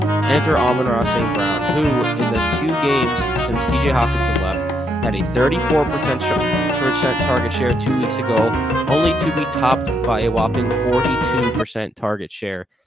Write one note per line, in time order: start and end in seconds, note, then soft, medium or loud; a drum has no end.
0.00 0.46 G#2 loud
0.00 0.30 D#3 medium
0.00 0.18 G#3 medium
0.00 0.30 D#4 medium
0.00 0.19 D#4 medium
0.00 0.30 D#5 medium
0.00 high bongo medium
0.00 high conga soft
0.00 maracas medium
0.18 0.51 F#3 medium
0.18 0.51 A#3 loud
0.18 high bongo soft
0.18 high conga soft
0.18 maracas soft
0.35 0.49 G#3 medium
0.35 0.49 G#4 medium
0.35 0.49 G#5 medium
0.35 high bongo medium
0.35 high conga loud
0.35 claves medium
0.35 maracas medium
0.51 0.98 D#2 medium
0.51 0.79 F#3 medium
0.51 0.84 A#3 medium
0.51 0.84 C#4 medium
0.51 0.79 F#4 medium
0.51 0.80 F#5 medium
0.51 high bongo soft
0.51 high conga soft
0.51 maracas soft
0.68 high bongo medium
0.68 high conga soft
0.68 low conga medium
0.68 claves medium
0.68 maracas medium
0.85 1.13 G#3 medium
0.85 1.13 G#4 medium
0.85 1.13 G#5 medium
0.85 high conga soft
0.85 low conga medium
0.85 maracas soft
1.01 1.80 A#1 medium
1.01 1.19 B3 medium
1.01 1.19 D#4 loud
1.01 high bongo soft
1.01 low bongo medium
1.01 high conga medium
1.01 maracas medium
1.18 1.46 D3 medium
1.18 1.35 A#3 medium
1.18 1.35 C#4 medium
1.18 1.46 D4 medium
1.18 1.47 D5 medium
1.18 high bongo soft
1.18 high conga medium
1.18 maracas soft
1.35 1.58 A#3 medium
1.35 1.57 D4 loud
1.35 high bongo medium
1.35 claves medium
1.35 maracas medium
1.52 1.79 F3 medium
1.52 1.80 F4 medium
1.52 1.80 F5 medium
1.52 high bongo soft
1.52 high conga soft
1.52 maracas soft
1.60 1.80 A#3 medium
1.60 1.80 D4 loud
1.69 high bongo medium
1.69 high conga loud
1.69 maracas medium
1.81 2.31 A#2 loud
1.81 2.01 B3 medium
1.81 2.01 D#4 medium
1.81 claves medium
1.85 2.13 D3 medium
1.85 2.13 D4 medium
1.85 2.13 D5 medium
1.85 high bongo soft
1.85 maracas soft
2.01 2.11 D4 medium
2.01 2.10 F4 loud
2.01 high bongo medium
2.01 high conga soft
2.01 maracas medium
2.19 2.46 G#3 medium
2.19 2.28 A#3 medium
2.19 2.27 D4 medium
2.19 2.47 G#4 medium
2.19 2.47 G#5 medium
2.19 low bongo medium
2.19 high conga soft
2.19 maracas soft
2.35 3.13 D#2 medium
2.35 2.60 D4 medium
2.35 2.59 F4 loud
2.35 low bongo medium
2.35 high conga medium
2.35 claves medium
2.35 maracas medium
2.52 2.66 F#3 medium
2.52 2.66 F#4 medium
2.52 2.66 F#5 medium
2.52 low bongo medium
2.52 high conga medium
2.52 maracas soft
2.69 2.96 D#3 medium
2.69 2.85 A#3 medium
2.69 2.85 D#4 loud
2.69 2.97 D#4 medium
2.69 2.97 D#5 medium
2.69 high bongo medium
2.69 high conga soft
2.69 maracas medium
2.85 3.02 D#4 medium
2.85 3.02 F#4 loud
2.85 high bongo soft
2.85 high conga soft
2.85 maracas soft
3.02 3.17 A#3 medium
3.02 3.19 D#4 medium
3.02 3.18 F#4 loud
3.02 3.17 A#4 medium
3.02 3.17 A#5 medium
3.02 high bongo medium
3.02 high conga medium
3.02 claves medium
3.02 maracas medium
3.18 3.65 A#1 medium
3.18 3.47 F#3 medium
3.18 3.37 C#4 medium
3.18 3.36 F4 medium
3.18 3.47 F#4 medium
3.18 3.47 F#5 medium
3.18 high bongo soft
3.18 maracas soft
3.35 3.44 A#3 medium
3.35 3.44 D#4 loud
3.35 high bongo medium
3.35 high conga soft
3.35 low conga medium
3.35 claves medium
3.35 maracas medium
3.52 3.80 A#3 medium
3.52 3.69 A#3 medium
3.52 3.68 C#4 medium
3.52 3.80 A#4 medium
3.52 3.80 A#5 medium
3.52 high conga soft
3.52 low conga medium
3.52 maracas soft
3.68 4.46 C#2 medium
3.68 3.85 A#3 medium
3.68 3.85 C#4 loud
3.68 high bongo soft
3.68 low bongo medium
3.68 high conga medium
3.68 maracas medium
3.85 4.14 C#3 medium
3.85 4.14 C#4 medium
3.85 4.83 C#4 medium
3.85 4.82 F4 medium
3.85 4.14 C#5 medium
3.85 high bongo soft
3.85 high conga medium
3.85 maracas soft
4.02 high bongo medium
4.02 high conga soft
4.02 claves medium
4.02 maracas medium
4.19 4.47 F3 medium
4.19 4.47 F4 medium
4.19 4.47 F5 medium
4.19 high bongo soft
4.19 high conga soft
4.19 maracas soft
4.36 high bongo medium
4.36 high conga loud
4.36 maracas medium
4.52 4.99 F2 medium
4.52 4.80 C#3 medium
4.52 4.81 C#4 medium
4.52 4.81 C#5 medium
4.52 high bongo soft
4.52 claves medium
4.52 maracas soft
4.69 high bongo medium
4.69 high conga soft
4.69 maracas medium
4.86 5.14 G#3 medium
4.86 5.14 G#4 medium
4.86 5.14 G#5 medium
4.86 high conga soft
4.86 maracas soft
5.02 5.81 B1 medium
5.02 high bongo soft
5.02 low bongo medium
5.02 high conga medium
5.02 claves medium
5.02 maracas medium
5.20 5.33 D#3 medium
5.20 5.34 D#4 medium
5.20 5.34 D#5 medium
5.20 high bongo soft
5.20 high conga medium
5.20 maracas soft
5.36 5.64 B2 medium
5.36 5.45 G#3 loud
5.36 5.64 B3 medium
5.36 5.45 D#4 medium
5.36 5.64 B4 medium
5.36 high bongo medium
5.36 high conga soft
5.36 maracas medium
5.53 5.85 F#3 medium
5.53 5.85 A#3 medium
5.53 high bongo soft
5.53 high conga soft
5.53 maracas soft
5.69 5.83 F#3 medium
5.69 5.84 F#4 medium
5.69 5.84 F#5 medium
5.69 high bongo medium
5.69 high conga loud
5.69 claves medium
5.69 maracas medium
5.86 6.33 F#2 medium
5.86 6.14 D#3 medium
5.86 6.03 A#3 medium
5.86 6.03 C#4 loud
5.86 6.14 D#4 medium
5.86 6.14 D#5 medium
5.86 high bongo soft
5.86 high conga soft
5.86 maracas soft
6.02 6.12 F#3 medium
6.02 6.11 B3 loud
6.02 high bongo medium
6.02 high conga soft
6.02 low conga medium
6.02 claves medium
6.02 maracas medium
6.20 6.47 F#3 medium
6.20 6.36 B3 medium
6.20 6.36 D#4 loud
6.20 6.48 F#4 medium
6.20 6.48 F#5 medium
6.20 high conga soft
6.20 maracas soft
6.36 7.14 A#1 medium
6.36 6.68 B3 medium
6.36 6.68 D#4 loud
6.36 high bongo soft
6.36 low bongo medium
6.36 high conga medium
6.36 maracas medium
6.53 6.81 D3 medium
6.53 6.81 D4 medium
6.53 6.81 D5 medium
6.53 high bongo soft
6.53 high conga medium
6.53 maracas soft
6.69 7.71 A#3 medium
6.69 7.70 D4 loud
6.69 high bongo medium
6.69 high conga soft
6.69 claves medium
6.69 maracas medium
6.86 7.14 F3 medium
6.86 7.14 F4 medium
6.86 7.14 F5 medium
6.86 high bongo soft
6.86 maracas soft
7.02 high bongo medium
7.02 high conga loud
7.02 maracas medium
7.19 7.66 F2 medium
7.19 7.47 D3 medium
7.19 7.48 D4 medium
7.19 7.48 D5 medium
7.19 high bongo soft
7.19 high conga loud
7.19 claves medium
7.19 maracas soft
7.37 high bongo medium
7.37 high conga medium
7.37 maracas medium
7.54 7.81 G#3 medium
7.54 7.81 G#4 medium
7.54 7.81 G#5 medium
7.54 maracas soft
7.69 8.48 G#2 medium
7.69 high bongo soft
7.69 low bongo medium
7.69 low conga medium
7.69 claves medium
7.69 maracas medium
7.86 8.01 D#3 medium
7.86 8.01 D#4 medium
7.86 8.19 D#4 medium
7.86 8.18 G#4 medium
7.86 8.01 D#5 medium
7.86 high bongo soft
7.86 low conga medium
7.86 maracas soft
8.03 8.31 C3 medium
8.03 8.31 C4 medium
8.03 8.31 C5 medium
8.03 cowbell loud
8.03 high conga soft
8.03 maracas medium
8.20 8.71 F#4 medium
8.20 8.71 A#4 medium
8.20 high conga soft
8.20 maracas soft
8.36 8.51 D#3 medium
8.36 8.51 D#4 medium
8.36 8.51 F#4 medium
8.36 cowbell medium
8.36 high conga loud
8.36 claves medium
8.36 maracas medium
8.53 9.00 D#2 medium
8.53 8.81 C3 medium
8.53 8.82 C4 medium
8.53 8.82 C5 medium
8.53 cowbell medium
8.53 high conga soft
8.53 maracas soft
8.70 8.80 G#4 medium
8.70 8.80 C5 medium
8.70 cowbell loud
8.70 high conga soft
8.70 low conga medium
8.70 claves medium
8.70 maracas medium
8.87 9.14 D#3 medium
8.87 9.15 D#4 medium
8.87 9.15 F#4 medium
8.87 9.19 C5 medium
8.87 9.20 D#5 loud
8.87 cowbell medium
8.87 high conga soft
8.87 low conga medium
8.87 maracas soft
9.03 9.81 D#2 medium
9.03 cowbell medium
9.03 high conga medium
9.03 maracas medium
9.20 9.48 C#3 medium
9.20 9.48 C#4 medium
9.20 9.55 A#4 medium
9.20 9.48 C#5 medium
9.20 9.55 C#5 medium
9.20 cowbell medium
9.20 high conga medium
9.20 maracas soft
9.37 cowbell loud
9.37 high conga soft
9.37 claves medium
9.37 maracas medium
9.54 9.82 C#3 medium
9.54 9.82 C#4 medium
9.54 9.82 C#5 medium
9.54 high conga soft
9.54 maracas soft
9.71 cowbell medium
9.71 high conga loud
9.71 maracas medium
9.87 10.18 A#1 medium
9.87 10.15 F#3 medium
9.87 10.15 F#4 medium
9.87 10.16 A#4 medium
9.87 cowbell medium
9.87 claves medium
9.87 maracas soft
10.04 cowbell loud
10.04 high conga soft
10.04 maracas medium
10.21 10.36 A#1 medium
10.21 10.48 F#3 medium
10.21 10.49 F#4 medium
10.21 10.49 A#4 medium
10.21 high conga soft
10.21 maracas soft
10.37 11.15 G#1 medium
10.37 cowbell medium
10.37 high conga medium
10.37 claves medium
10.37 maracas medium
10.54 10.68 B2 medium
10.54 10.68 B3 medium
10.54 10.87 D#4 medium
10.54 10.86 G#4 medium
10.54 10.69 B4 medium
10.54 cowbell medium
10.54 high conga medium
10.54 maracas soft
10.71 10.99 B2 medium
10.71 10.99 B3 medium
10.71 10.99 B4 medium
10.71 cowbell loud
10.71 maracas medium
10.89 11.36 F#4 medium
10.89 11.36 A#4 loud
10.89 high conga soft
10.89 maracas soft
11.04 11.18 D#3 medium
11.04 11.19 D#4 medium
11.04 11.19 F#4 medium
11.04 cowbell medium
11.04 high conga loud
11.04 claves medium
11.04 maracas medium
11.21 11.63 D#2 loud
11.21 11.49 B2 medium
11.21 11.49 B3 medium
11.21 11.49 B4 medium
11.21 cowbell medium
11.21 high conga soft
11.21 maracas soft
11.37 11.47 G#4 medium
11.37 11.48 B4 loud
11.37 cowbell loud
11.37 high conga soft
11.37 low conga medium
11.37 claves medium
11.37 maracas medium
11.54 11.63 D#3 medium
11.54 11.63 D#4 medium
11.54 11.63 F#4 medium
11.54 11.63 B4 medium
11.54 11.63 D#5 loud
11.54 cowbell medium
11.54 high conga soft
11.54 low conga medium
11.54 maracas soft